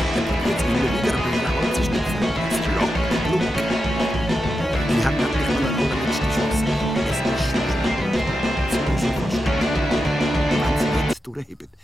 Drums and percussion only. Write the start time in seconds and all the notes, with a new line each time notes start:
0.16 snare
0.29 kick, open hi-hat
0.45 snare
0.59 kick, open hi-hat
0.75 snare
0.81 kick
0.88 kick, open hi-hat
1.04 snare
1.10 kick
1.18 kick, open hi-hat
1.33 snare
1.47 kick, open hi-hat
1.63 snare
1.76 kick, open hi-hat
1.93 snare
1.99 kick
2.06 kick, open hi-hat
2.22 snare
2.29 kick
2.36 kick, open hi-hat
2.51 snare
2.65 kick, open hi-hat
2.81 snare
2.95 kick, open hi-hat
3.11 snare
3.18 kick
3.25 kick, open hi-hat
3.41 snare
3.47 kick
3.55 kick, open hi-hat
3.70 snare
3.84 kick, open hi-hat
4.00 snare
4.14 kick, open hi-hat
4.29 snare
4.36 kick
4.44 kick, snare
4.58 floor tom
4.73 kick, open hi-hat
4.89 snare
5.03 kick, open hi-hat
5.19 snare
5.33 kick, open hi-hat
5.48 snare
5.55 kick
5.62 kick, open hi-hat
5.78 snare
5.85 kick
5.92 kick, open hi-hat
6.08 snare
6.22 kick, open hi-hat
6.37 snare
6.51 kick, open hi-hat
6.67 snare
6.73 kick
6.80 kick, open hi-hat
6.96 snare
7.02 kick
7.09 kick, open hi-hat
7.25 snare
7.39 kick, open hi-hat
7.54 snare
7.69 kick, open hi-hat
7.84 snare
7.91 kick
7.98 kick, open hi-hat
8.13 snare
8.20 kick
8.27 kick, open hi-hat
8.43 snare
8.57 kick, open hi-hat
8.72 snare
8.86 kick, open hi-hat
9.02 snare
9.09 kick
9.16 kick, snare
9.32 snare
9.46 kick, crash
9.61 snare
9.75 kick, crash
9.91 snare
9.98 kick
10.05 kick, crash
10.21 snare
10.35 kick, crash
10.51 snare
10.64 kick, crash
10.80 snare
10.94 kick, crash
11.10 snare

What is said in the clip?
Er probiert es immer wieder, aber ihr Hals ist nicht frei. Sie lässt nicht schauen. Sie hat nämlich noch eine allerletzte Chance. Es ist schon spät. Die Sonne ist schon fast dumm. Und wenn sie jetzt durchheben,